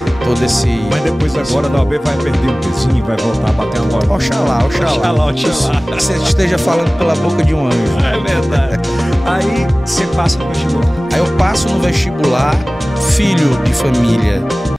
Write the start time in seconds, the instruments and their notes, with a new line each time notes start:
Already playing: analog synth pad A#3 C4 F4 G4, downlifter
0.07 muted clean electric guitar stroke, kick, snare, closed hi-hat, cabasa
0.21 fingered electric bass D#2, clean electric guitar D#4 G4 A#4 C5
0.35 open hi-hat, cabasa
0.50 fingered electric bass C2, closed hi-hat, cabasa
0.63 analog synth pad A#3 C4 F4 G4, kick, closed hi-hat, cabasa
0.78 fingered electric bass A#1
0.91 clean electric guitar D#4 G4 A#4 C5, open hi-hat, cabasa
1.07 fingered electric bass D#2, closed hi-hat, cabasa
1.20 fingered electric bass C2, kick, snare, closed hi-hat, cabasa
1.35 analog synth pad A#3 C4 F4 A#4, clean electric guitar D#4 G4 A#4 C5
1.49 fingered electric bass D#2, open hi-hat, cabasa
1.64 closed hi-hat, cabasa
1.77 kick, closed hi-hat, cabasa
1.92 analog synth pad A#3 C4 F4 A#4
2.05 fingered electric bass D#2, open hi-hat, cabasa
2.19 analog synth pad A#3 C4 F4 G4, muted clean electric guitar stroke, closed hi-hat, cabasa
2.33 muted clean electric guitar stroke, kick, snare, closed hi-hat, cabasa
2.48 fingered electric bass D#2, clean electric guitar D#4 G4 A#4 C5
2.62 open hi-hat, cabasa
2.77 fingered electric bass C2, closed hi-hat, cabasa
2.89 fingered electric bass C2, analog synth pad A#3 D#4 G4 D5, kick, closed hi-hat, cabasa
3.18 clean electric guitar D#4 G4 A#4 C5, open hi-hat, cabasa
3.33 fingered electric bass C2, closed hi-hat, cabasa
3.47 fingered electric bass A#1, kick, snare, closed hi-hat, cabasa
3.61 analog synth pad A#3 D#4 A#4 D5, clean electric guitar D#4 G4 A#4 C5
3.75 fingered electric bass C2, open hi-hat, cabasa
3.90 closed hi-hat, cabasa
4.04 kick, closed hi-hat, cabasa
4.18 fingered electric bass C3, analog synth pad A#3 D4 D#4 A#4
4.32 open hi-hat, cabasa
4.45 fingered electric bass C2, analog synth pad A#3 D#4 F4, muted clean electric guitar stroke, closed hi-hat, cabasa
4.59 muted clean electric guitar stroke, kick, snare, closed hi-hat, cabasa
4.75 fingered electric bass C2, clean electric guitar D#4 G4 A#4 C5
4.89 open hi-hat, cabasa
5.03 fingered electric bass A#2, closed hi-hat, cabasa
5.15 analog synth pad A#3 D#4 G4, kick, closed hi-hat, cabasa
5.32 fingered electric bass C3
5.44 clean electric guitar D#4 G4 A#4 C5, open hi-hat, cabasa
5.60 fingered electric bass C2, closed hi-hat, cabasa
5.73 fingered electric bass A#1, kick, snare, closed hi-hat, cabasa
5.88 analog synth pad A#3 D#4 A#4 D5, clean electric guitar D#4 G4 A#4 C5
6.02 fingered electric bass C2, open hi-hat, cabasa
6.16 closed hi-hat, cabasa
6.30 kick, closed hi-hat, cabasa
6.44 fingered electric bass D#2, analog synth pad A#3 D4 D#4 A#4
6.58 fingered electric bass C3, open hi-hat, cabasa
6.72 analog synth pad A#3 D#4 F4 D5, muted clean electric guitar stroke, closed hi-hat, cabasa
6.86 muted clean electric guitar stroke, kick, snare, closed hi-hat, cabasa
7.01 fingered electric bass G2, clean electric guitar D#4 G4 A#4 C5
7.14 open hi-hat, cabasa
7.29 closed hi-hat, cabasa
7.42 fingered electric bass D#2, analog synth pad A#3 C4 F4 G4, kick, closed hi-hat, cabasa
7.71 clean electric guitar D#4 G4 A#4 C5, open hi-hat, high conga, cabasa
7.86 fingered electric bass D#2, closed hi-hat, low conga, cabasa
7.99 fingered electric bass C2, kick, snare, closed hi-hat, cabasa
8.14 analog synth pad A#3 C4 F4 A#4, clean electric guitar D#4 G4 A#4 C5, high conga
8.28 fingered electric bass D#2, open hi-hat, low conga, cabasa
8.43 closed hi-hat, cabasa
8.56 kick, closed hi-hat, cabasa
8.71 fingered electric bass A#1, analog synth pad A#3 C4 F4 A#4, high conga
8.84 open hi-hat, cabasa
8.98 fingered electric bass D#2, analog synth pad A#3 C4 F4 G4, muted clean electric guitar stroke, closed hi-hat, cabasa
9.12 muted clean electric guitar stroke, kick, snare, closed hi-hat, high conga, cabasa
9.27 fingered electric bass D#2, clean electric guitar D#4 G4 A#4 C5
9.41 open hi-hat, cabasa
9.56 fingered electric bass C2, closed hi-hat, high conga, cabasa
9.68 analog synth pad A#3 C4 F4 G4, kick, closed hi-hat, cabasa
9.84 fingered electric bass A#1
9.97 clean electric guitar D#4 G4 A#4 C5, open hi-hat, high conga, cabasa
10.13 fingered electric bass D#2, closed hi-hat, low conga, cabasa
10.26 fingered electric bass C2, kick, snare, closed hi-hat, cabasa
10.40 analog synth pad A#3 C4 F4 A#4, clean electric guitar D#4 G4 A#4 C5, high conga
10.54 fingered electric bass D#2, open hi-hat, low conga, cabasa
10.69 closed hi-hat, cabasa
10.83 kick, closed hi-hat, cabasa
10.97 analog synth pad A#3 C4 F4 A#4, high conga
11.11 fingered electric bass D#2, open hi-hat, low conga, cabasa
11.25 analog synth pad A#3 C4 F4 G4, muted clean electric guitar stroke, closed hi-hat, cabasa
11.39 muted clean electric guitar stroke, kick, snare, closed hi-hat, high conga, cabasa
11.54 fingered electric bass D#2, clean electric guitar D#4 G4 A#4 C5
11.67 open hi-hat, cabasa
11.82 fingered electric bass C2, closed hi-hat, high conga, cabasa
11.95 analog synth pad A#3 D#4 G4 D5, kick, closed hi-hat, cabasa
12.24 clean electric guitar D#4 G4 A#4 C5, open hi-hat, high conga, cabasa
12.39 fingered electric bass C2, closed hi-hat, low conga, cabasa
12.52 fingered electric bass A#1, kick, snare, closed hi-hat, cabasa
12.67 analog synth pad A#3 D#4 A#4 D5, clean electric guitar D#4 G4 A#4 C5, high conga
12.80 fingered electric bass C2, open hi-hat, low conga, cabasa
12.96 closed hi-hat, cabasa
13.09 kick, closed hi-hat, cabasa
13.23 fingered electric bass C3, analog synth pad A#3 D4 D#4 A#4, high conga
13.38 open hi-hat, cabasa
13.51 fingered electric bass C2, analog synth pad A#3 D#4 F4 D5, muted clean electric guitar stroke, closed hi-hat, cabasa
13.65 muted clean electric guitar stroke, kick, snare, closed hi-hat, high conga, cabasa
13.80 fingered electric bass C2, clean electric guitar D#4 G4 A#4 C5
13.94 open hi-hat, cabasa
14.09 fingered electric bass A#2, closed hi-hat, high conga, cabasa
14.21 analog synth pad A#3 D#4 G4 D5, kick, closed hi-hat, cabasa
14.37 fingered electric bass C3
14.50 clean electric guitar D#4 G4 A#4 C5, open hi-hat, high conga, cabasa
14.65 fingered electric bass C2, closed hi-hat, low conga, cabasa